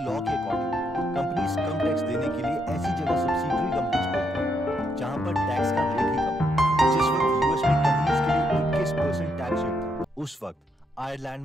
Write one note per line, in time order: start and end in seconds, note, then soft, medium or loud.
0.00 0.28 F5 medium
0.07 0.50 A2 medium
0.27 0.51 G5 medium
0.50 0.93 C4 soft
0.50 0.93 F4 soft
0.50 0.74 F5 medium
0.73 0.95 A5 medium
0.95 1.35 F3 soft
0.95 1.35 C4 soft
0.95 1.35 F4 soft
0.95 1.17 G5 medium
1.16 1.37 F5 medium
1.37 1.80 G2 soft
1.37 1.58 G5 medium
1.57 1.78 D#5 medium
1.80 2.22 A#3 soft
1.80 2.22 D#4 medium
1.80 2.14 D#5 medium
2.14 2.25 A#4 medium
2.23 2.62 A#3 soft
2.23 2.63 D#4 soft
2.23 2.45 D5 medium
2.44 2.86 F5 medium
2.67 3.08 F2 medium
2.84 3.08 G5 medium
3.07 3.49 C4 medium
3.07 3.49 F4 medium
3.07 3.30 F5 medium
3.28 3.51 A5 medium
3.50 3.90 A3 soft
3.50 3.91 C4 soft
3.50 3.91 F4 soft
3.50 3.73 G5 medium
3.72 3.94 F5 medium
3.93 4.36 F#2 medium
3.93 4.15 F#5 medium
4.14 4.34 D5 medium
4.35 4.75 C4 medium
4.35 4.75 D4 medium
4.35 4.68 D5 medium
4.67 4.78 A4 medium
4.78 5.14 A3 soft
4.78 5.14 C4 soft
4.78 5.15 D4 soft
5.16 5.57 G2 medium
5.36 5.58 A5 medium
5.56 5.96 A#3 medium
5.56 5.96 D4 medium
5.56 5.79 G5 medium
5.77 5.99 A#5 medium
5.98 6.36 G3 soft
5.98 6.37 A#3 soft
5.98 6.37 D4 medium
5.98 6.20 A5 medium
6.18 6.39 G5 medium
6.40 6.80 D#2 medium
6.58 6.80 C6 loud
6.79 7.19 C4 medium
6.79 7.19 G4 medium
6.79 7.01 A#5 loud
7.00 7.22 D6 loud
7.20 7.61 G3 soft
7.20 7.61 C4 soft
7.20 7.61 G4 medium
7.20 7.43 C6 medium
7.42 7.64 A#5 loud
7.63 8.08 D2 medium
7.63 7.86 F5 loud
7.84 8.08 A5 loud
8.07 8.49 A#3 medium
8.07 8.49 A#4 medium
8.07 8.30 G5 medium
8.29 8.52 F5 medium
8.50 8.98 D#2 medium
8.50 8.95 G3 soft
8.50 8.95 A#3 soft
8.50 8.95 A#4 soft
8.50 8.74 D#5 medium
8.73 8.96 D5 medium
8.98 9.48 F2 medium
8.98 9.48 D5 medium
9.48 9.96 A3 medium
9.48 9.96 F4 medium
9.48 10.04 C5 medium
9.99 10.04 F3 soft
9.99 10.04 A3 soft
9.99 10.04 F4 soft